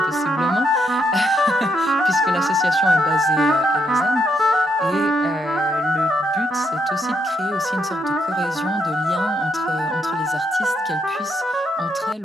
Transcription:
0.00 0.10 F#4 medium
0.11 0.27 D4 medium
0.25 0.36 C#4 medium
0.37 0.53 B3 medium
0.51 0.64 F#5 medium
0.64 0.78 A5 medium
0.77 0.88 B4 medium
0.88 1.02 B3 medium
1.00 1.12 A5 medium
1.13 1.27 F#5 medium
1.25 1.37 G5 medium
1.37 1.51 D5 medium
1.50 1.62 B4 medium
1.62 1.76 G4 medium
1.74 1.86 E4 medium
1.86 2.02 C#4 medium
2.00 2.11 F#5 medium
2.13 2.26 A5 medium
2.25 2.34 A4 medium
2.35 2.49 C#4 medium
2.47 2.60 A5 medium
2.61 2.75 F#5 medium
2.73 2.85 G5 medium
2.86 2.99 F#5 medium
2.98 3.10 A4 medium
3.10 3.25 A5 medium
3.24 3.36 G5 medium
3.37 3.53 D4 medium
3.52 3.63 E5 medium
3.63 3.78 G5 medium
3.76 3.87 A4 medium
3.88 4.03 B3 medium
4.01 4.14 F#5 medium
4.15 4.28 A5 medium
4.27 4.39 D5 medium
4.39 4.55 A4 medium
4.53 4.66 F#5 medium
4.67 4.81 A5 medium
4.80 4.91 C#5 medium
4.92 5.29 D4 medium
5.45 5.59 E4 medium
5.58 5.71 G5 medium
5.72 5.85 E5 medium
5.83 5.97 F#5 medium
5.97 6.12 E5 medium
6.10 6.22 D5 medium
6.23 6.38 G5 medium
6.37 6.50 F#5 medium
6.51 6.66 B3 soft
6.65 6.79 E5 soft
6.77 6.91 G5 medium
6.90 7.01 D5 soft
7.02 7.15 B3 soft
7.14 7.29 G5 soft
7.27 7.41 E5 soft
7.39 7.51 F#5 soft
7.51 7.66 D5 medium
7.65 7.80 B4 soft
7.78 7.93 G4 soft
7.91 8.03 E4 soft
8.03 8.20 D4 medium
8.18 8.33 E5 soft
8.32 8.45 G5 soft
8.44 8.54 B4 soft
8.55 8.69 D4 soft
8.67 8.82 G5 soft
8.80 8.94 E5 soft
8.92 9.03 F#5 soft
9.04 9.18 E5 medium
9.17 9.29 B4 medium
9.28 9.43 G5 soft
9.41 9.53 F#5 medium
9.53 9.68 E4 medium
9.67 9.80 F#5 medium
9.79 9.93 A5 soft
9.91 10.02 B4 soft
10.03 10.16 E4 soft
10.14 10.28 A5 soft
10.27 10.40 F#5 medium
10.39 10.51 G5 soft
10.51 10.65 F#5 medium
10.64 10.78 B4 medium
10.77 10.91 A5 medium
10.90 11.03 G5 medium
11.03 11.18 G4 medium
11.16 11.32 D5 soft
11.30 11.43 F#5 medium
11.42 11.53 B4 medium
11.53 11.67 C#5 medium
11.66 11.80 E5 medium
11.79 11.91 D5 medium
11.90 12.01 C#5 soft
12.02 12.12 A4 medium

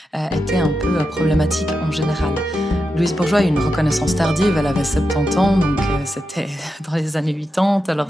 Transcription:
0.31 0.79 G1 medium
0.31 0.65 D3 medium
0.31 0.64 G3 medium
0.31 0.65 A#3 medium
0.31 0.65 D4 medium
0.31 0.66 G4 medium
0.31 high bongo medium
0.31 high conga soft
0.48 0.82 A#4 medium
0.48 high bongo soft
0.48 high conga soft
0.65 0.82 G3 soft
0.65 0.82 A#3 soft
0.65 0.82 D4 medium
0.65 0.81 G4 medium
0.65 high bongo medium
0.65 high conga medium
0.82 1.30 D2 medium
0.82 0.98 G3 medium
0.82 0.99 A#3 medium
0.82 0.99 D4 medium
0.82 0.99 G4 medium
0.82 1.16 D5 medium
0.82 high bongo soft
0.82 high conga soft
0.99 muted steel-string acoustic guitar stroke medium
0.99 high bongo medium
0.99 high conga soft
1.16 1.32 G3 medium
1.16 1.33 A#3 medium
1.16 1.33 D4 medium
1.16 1.33 G4 medium
1.16 1.50 A#4 medium
1.16 high conga soft
1.33 2.14 D#2 medium
1.33 1.67 G3 soft
1.33 1.67 A#3 soft
1.33 1.68 D4 medium
1.33 1.68 G4 medium
1.33 high bongo soft
1.33 low bongo medium
1.33 high conga medium
1.51 1.68 D#5 medium
1.51 high bongo soft
1.51 high conga soft
1.67 2.01 D#3 medium
1.67 2.01 G3 medium
1.67 2.01 A#3 medium
1.67 2.01 D#4 medium
1.67 2.02 D#4 medium
1.67 2.02 G4 medium
1.67 high bongo medium
1.67 high conga soft
1.85 high bongo soft
1.85 high conga soft
2.02 2.19 G3 soft
2.02 2.19 A#3 soft
2.02 2.18 D#4 soft
2.02 2.36 G4 medium
2.02 2.18 G4 soft
2.02 high bongo medium
2.02 high conga medium
2.19 2.67 D#2 medium
2.19 2.36 G3 medium
2.19 2.36 A#3 medium
2.19 2.36 D#4 medium
2.19 2.36 G4 medium
2.19 high bongo soft
2.19 high conga soft
2.36 2.53 A#4 medium
2.36 muted steel-string acoustic guitar stroke medium
2.36 high bongo medium
2.36 high conga soft
2.53 2.69 G3 medium
2.53 2.70 A#3 medium
2.53 2.70 D#4 medium
2.53 2.70 G4 medium
2.53 2.87 G4 medium
2.53 high conga soft
2.71 3.50 D2 medium
2.71 3.04 G3 soft
2.71 3.04 A#3 soft
2.71 3.05 D#4 soft
2.71 3.05 G4 medium
2.71 high bongo soft
2.71 low bongo medium
2.71 high conga medium
2.88 high bongo soft
2.88 high conga soft
3.05 3.38 D3 medium
3.05 3.39 A3 medium
3.05 3.39 C4 medium
3.05 3.40 F#4 medium
3.05 high bongo medium
3.05 high conga soft
3.22 3.55 A4 medium
3.22 high bongo soft
3.22 high conga soft
3.39 3.56 D3 soft
3.39 3.56 A3 medium
3.39 3.56 C4 medium
3.39 3.55 F#4 medium
3.39 high bongo medium
3.39 high conga loud
3.56 4.04 A1 medium
3.56 3.72 A3 medium
3.56 3.73 C4 medium
3.56 3.73 F#4 medium
3.56 3.89 D5 medium
3.56 high bongo soft
3.56 high conga soft
3.73 muted steel-string acoustic guitar stroke medium
3.73 high bongo medium
3.73 high conga soft
3.90 4.07 A3 medium
3.90 4.07 C4 medium
3.90 4.07 F#4 medium
3.90 4.23 A4 medium
3.90 high conga soft
4.07 4.87 G1 medium
4.07 4.40 D3 soft
4.07 4.41 A3 medium
4.07 4.41 C4 soft
4.07 4.42 F#4 medium
4.07 high bongo soft
4.07 low bongo medium
4.07 high conga medium
4.24 4.41 D5 medium
4.24 high bongo soft
4.41 4.75 D3 medium
4.41 4.74 G3 medium
4.41 4.75 A#3 medium
4.41 4.75 D4 medium
4.41 4.76 G4 medium
4.41 high bongo medium
4.41 high conga soft
4.59 high bongo soft
4.59 high conga soft
4.75 4.92 G3 soft
4.75 4.92 A#3 soft
4.75 4.92 D4 medium
4.75 5.09 G4 medium
4.75 4.91 G4 medium
4.75 high bongo medium
4.75 high conga medium
4.92 5.41 D2 medium
4.92 5.09 G3 medium
4.92 5.09 A#3 medium
4.92 5.09 D4 medium
4.92 5.09 G4 medium
4.92 high bongo soft
4.92 high conga soft
5.10 5.26 A#4 medium
5.10 muted steel-string acoustic guitar stroke medium
5.10 high bongo medium
5.10 high conga soft
5.27 5.42 G3 medium
5.27 5.43 A#3 medium
5.27 5.44 D4 medium
5.27 5.43 G4 medium
5.27 5.60 G4 medium
5.27 high bongo medium
5.27 high conga soft
5.44 5.74 G1 medium
5.44 5.77 G3 soft
5.44 5.78 A#3 soft
5.44 5.78 D4 soft
5.44 5.78 G4 medium
5.44 low bongo medium
5.44 high conga medium
5.61 5.77 D4 medium
5.61 low bongo medium
5.77 5.94 G1 medium
5.77 5.92 G2 medium
5.77 5.92 D3 medium
5.77 5.94 G3 medium
5.77 5.92 G3 medium
5.77 5.92 A#3 medium
5.77 5.94 D4 medium
5.77 5.93 D4 medium
5.77 5.94 G4 medium
5.77 5.93 G4 medium
5.77 low bongo loud
5.77 low conga loud

